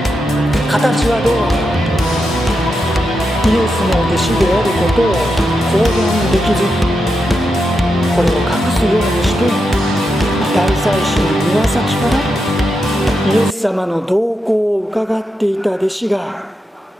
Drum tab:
CC |----------------|x---------------|----------------|x---------------|
HH |x-x-x-x-x-x-----|--o---o---o---o-|--o---o---o---o-|--o---o---o---o-|
SD |----o--o----o---|----o-------o---|----o-------o---|----o-------o---|
T2 |--------------o-|----------------|----------------|----------------|
FT |---------------o|----------------|----------------|----------------|
BD |o---o---o---o---|o---o---o---o---|o---o---o---o---|o---o---o---o---|

CC |----------------|x---------------|----------------|
HH |--o---o---o---o-|--o---o---o---o-|--o---o---o---o-|
SD |----o-------o---|----o-------o---|----o-------o---|
T2 |----------------|----------------|----------------|
FT |----------------|----------------|----------------|
BD |o---o---o---o---|o---o---o---o---|o---o---o---o---|